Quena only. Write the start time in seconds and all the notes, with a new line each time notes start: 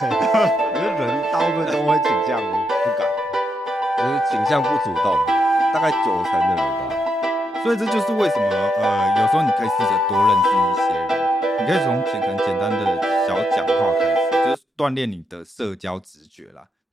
0.03 G5
0.11 E5 F#5
0.59 D5
2.70 D5
3.65 G5
4.46 A5
4.95 B5
5.26 G5
5.76 A5
6.25 G5
6.56 E5
6.89 E5
7.88 D5
8.84 G5
9.66 A5
10.14 B5
10.78 G5
11.09 E5
11.42 D5
11.74 E5
12.97 E5
13.04 D5
13.36 E5
13.69 E5
14.33 G5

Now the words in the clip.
我觉得人大部分都会倾向不敢的，只是倾向不主动，大概九成的人吧。所以这就是为什么呃，有时候你可以试着多认识一些人，你可以从简可能简单的小讲话开始，就是锻炼你的社交直觉啦。